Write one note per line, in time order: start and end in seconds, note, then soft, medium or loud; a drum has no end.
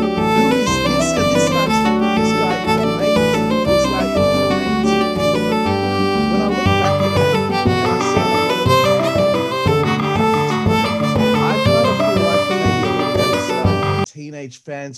0.00 0.27 F#3 soft
0.00 0.28 A3 soft
0.00 0.28 D4 medium
0.00 0.18 G4 medium
0.00 0.19 G4 medium
0.16 0.50 A1 medium
0.16 0.52 A4 medium
0.16 0.53 A4 loud
0.35 0.49 F#3 medium
0.35 0.50 A3 soft
0.35 0.50 D4 medium
0.50 0.63 F#3 soft
0.50 0.64 A3 soft
0.50 0.64 D4 soft
0.50 0.65 B4 medium
0.50 0.68 B4 loud
0.65 1.00 C2 medium
0.65 0.86 C5 medium
0.65 0.88 C5 loud
0.85 0.99 E3 soft
0.85 1.00 C4 soft
0.85 1.00 D4 medium
0.85 1.01 D5 medium
0.85 1.03 D5 loud
1.00 1.28 E3 medium
1.00 1.28 C4 soft
1.00 1.28 D4 soft
1.00 1.18 E5 loud
1.00 1.18 E5 medium
1.16 1.49 G1 medium
1.16 1.52 D5 medium
1.16 1.37 D5 loud
1.34 1.49 E3 medium
1.34 1.49 C4 soft
1.34 1.50 D4 medium
1.34 1.49 B4 medium
1.47 1.63 E3 soft
1.47 1.63 C4 soft
1.47 1.67 C5 medium
1.47 1.53 D5 medium
1.51 1.64 D4 soft
1.51 1.67 C5 loud
1.66 1.99 D2 medium
1.66 1.87 A4 medium
1.84 1.99 F#3 medium
1.84 1.99 A3 soft
1.84 2.00 D4 medium
1.84 2.16 F#4 medium
1.84 2.00 F#4 medium
2.00 2.27 F#3 soft
2.00 2.28 A3 soft
2.00 2.28 D4 medium
2.00 2.18 G4 medium
2.16 2.49 A1 medium
2.16 2.52 A4 medium
2.16 2.53 A4 medium
2.34 2.48 F#3 medium
2.34 2.49 A3 soft
2.34 2.49 D4 medium
2.50 2.77 F#3 soft
2.50 2.77 A3 soft
2.50 2.78 D4 soft
2.50 2.65 F#4 medium
2.50 2.66 F#4 medium
2.66 2.99 A1 medium
2.66 2.78 A4 loud
2.66 3.01 A4 medium
2.79 2.85 E5 soft
2.84 2.98 F#3 medium
2.84 2.99 A3 soft
2.84 3.00 D4 medium
2.84 3.00 D5 medium
3.00 3.27 F#3 soft
3.00 3.28 A3 soft
3.00 3.28 D4 medium
3.00 3.17 D5 medium
3.00 3.18 D5 medium
3.15 3.49 A1 medium
3.15 3.35 B4 medium
3.15 3.36 B4 loud
3.33 3.48 F#3 medium
3.33 3.49 A3 soft
3.33 3.49 D4 medium
3.33 3.51 A4 medium
3.33 3.52 A4 medium
3.50 3.63 F#3 soft
3.50 3.63 A3 soft
3.50 3.63 D4 soft
3.50 3.66 C5 medium
3.66 3.99 C2 medium
3.66 3.86 D5 loud
3.66 3.85 D5 medium
3.84 3.98 G3 medium
3.84 3.98 C4 soft
3.84 3.99 D4 medium
3.84 4.00 C5 medium
3.84 4.02 C5 medium
3.99 4.27 G3 medium
3.99 4.27 C4 soft
3.99 4.27 D4 soft
3.99 4.16 E5 medium
3.99 4.18 E5 medium
4.15 4.49 G1 medium
4.15 4.45 D5 medium
4.15 4.53 D5 loud
4.33 4.48 G3 medium
4.33 4.48 C4 soft
4.33 4.48 D4 medium
4.43 4.51 G4 medium
4.49 4.62 G3 soft
4.49 4.62 C4 soft
4.49 4.62 D4 soft
4.49 4.85 F#4 medium
4.49 4.84 F#4 medium
4.66 4.99 D2 medium
4.83 4.98 F#3 medium
4.83 4.98 A3 medium
4.83 4.99 D4 medium
4.83 5.00 G4 medium
4.83 5.02 G4 medium
4.99 5.27 F#3 soft
4.99 5.27 A3 soft
4.99 5.27 D4 medium
4.99 5.16 D5 medium
5.16 5.49 A1 medium
5.16 5.35 D5 medium
5.16 5.37 D5 medium
5.33 5.47 F#3 medium
5.33 5.47 A3 soft
5.33 5.48 D4 medium
5.33 5.50 B4 medium
5.33 5.53 B4 medium
5.49 5.62 F#3 soft
5.49 5.62 A3 soft
5.49 5.62 D4 soft
5.49 5.66 A4 medium
5.49 5.68 A4 medium
5.65 5.98 G2 medium
5.65 6.20 G4 medium
5.65 6.49 G4 medium
5.83 5.97 G3 medium
5.83 5.98 B3 soft
5.83 5.98 D4 medium
5.99 6.26 G3 soft
5.99 6.27 B3 soft
5.99 6.27 D4 medium
6.15 6.48 D2 medium
6.33 6.48 G3 medium
6.33 6.48 B3 soft
6.33 6.49 D4 medium
6.49 6.62 G3 soft
6.49 6.62 B3 soft
6.49 6.63 D4 soft
6.49 6.67 F#4 medium
6.49 6.68 F#4 medium
6.65 7.63 G2 medium
6.65 6.83 G4 medium
6.65 6.87 G4 loud
6.65 bodhran medium
6.83 6.99 D3 medium
6.83 6.98 D5 medium
6.83 7.00 D5 medium
6.83 bodhran medium
7.00 7.15 G3 medium
7.00 7.17 D5 medium
7.00 7.18 D5 medium
7.00 bodhran medium
7.15 7.33 D3 medium
7.15 7.34 B4 medium
7.15 7.37 B4 medium
7.15 bodhran medium
7.33 7.49 G3 medium
7.33 7.51 A4 medium
7.33 7.50 A4 medium
7.49 7.65 B3 soft
7.49 7.64 G4 medium
7.49 7.66 G4 medium
7.65 8.62 B2 medium
7.65 7.86 F#4 medium
7.65 7.87 F#4 medium
7.65 bodhran medium
7.83 7.99 F#3 medium
7.83 8.00 A4 medium
7.83 8.02 A4 medium
7.83 bodhran medium
7.99 8.15 D4 medium
7.99 8.18 G4 medium
7.99 bodhran medium
8.16 8.33 F#3 medium
8.16 8.52 A4 loud
8.16 8.50 A4 medium
8.16 bodhran medium
8.33 8.49 D4 medium
8.33 bodhran medium
8.49 8.65 F#3 soft
8.49 8.65 B4 medium
8.49 8.66 B4 medium
8.65 9.62 C3 medium
8.65 8.82 C5 medium
8.65 8.87 C5 loud
8.65 bodhran medium
8.84 8.99 G3 medium
8.84 9.01 D5 medium
8.84 9.00 D5 loud
8.84 bodhran medium
8.99 9.15 E4 medium
8.99 9.16 E5 medium
8.99 9.20 E5 medium
8.99 bodhran medium
9.15 9.33 G3 medium
9.15 9.35 D5 medium
9.15 9.37 D5 medium
9.15 bodhran medium
9.34 9.49 E4 medium
9.34 9.50 B4 medium
9.34 9.52 B4 medium
9.34 bodhran medium
9.50 9.65 G4 soft
9.50 9.67 C5 medium
9.50 9.69 C5 medium
9.65 9.99 D3 medium
9.65 9.86 A4 medium
9.65 9.84 A4 medium
9.65 bodhran medium
9.83 9.99 A3 medium
9.83 9.99 F#4 medium
9.83 bodhran medium
10.00 10.15 D3 medium
10.00 10.15 G4 medium
10.00 10.18 G4 medium
10.00 bodhran medium
10.16 10.34 A3 soft
10.16 10.53 A4 loud
10.16 10.52 A4 medium
10.16 bodhran medium
10.34 10.50 D3 medium
10.34 bodhran medium
10.50 10.65 A3 soft
10.50 10.68 F#4 medium
10.50 10.66 F#4 medium
10.50 bodhran medium
10.66 11.63 A2 medium
10.66 10.85 A4 medium
10.66 10.87 A4 loud
10.66 bodhran medium
10.84 10.99 A3 medium
10.84 11.00 D5 medium
10.84 11.01 D5 medium
10.84 bodhran medium
11.00 11.15 D3 medium
11.00 11.17 D5 medium
11.00 11.15 D5 medium
11.00 bodhran medium
11.16 11.33 A3 medium
11.16 11.36 B4 medium
11.16 11.37 B4 loud
11.16 bodhran medium
11.34 11.49 D3 medium
11.34 11.52 A4 medium
11.34 11.51 A4 medium
11.34 bodhran medium
11.50 11.65 A3 medium
11.50 11.67 C5 loud
11.50 11.66 C5 medium
11.65 12.62 C3 medium
11.65 11.86 D5 loud
11.65 11.85 D5 medium
11.65 bodhran medium
11.83 11.99 G3 medium
11.83 12.01 C5 medium
11.83 12.02 C5 medium
11.83 bodhran medium
11.99 12.14 D4 medium
11.99 12.17 E5 medium
11.99 12.18 E5 medium
11.99 bodhran medium
12.15 12.32 G3 medium
12.15 12.52 D5 medium
12.15 12.52 D5 loud
12.15 bodhran medium
12.33 12.48 D4 medium
12.33 bodhran medium
12.49 12.64 G3 medium
12.49 12.84 F#4 medium
12.49 12.87 F#4 medium
12.64 13.61 B2 medium
12.64 bodhran medium
12.83 12.98 F#3 medium
12.83 13.02 G4 medium
12.83 bodhran medium
12.98 13.14 D4 medium
12.98 13.15 D5 medium
12.98 bodhran medium
13.14 13.32 F#3 medium
13.14 13.34 D5 loud
13.14 13.35 D5 loud
13.14 bodhran medium
13.32 13.48 D4 medium
13.32 13.66 B4 medium
13.32 13.51 B4 medium
13.32 bodhran medium
13.48 13.64 F#3 soft
13.48 13.65 A4 medium
13.63 14.04 G2 medium
13.63 14.04 G4 medium
13.63 bodhran medium
13.82 13.97 D3 medium
13.82 bodhran medium
13.97 14.04 G3 medium
13.97 bodhran medium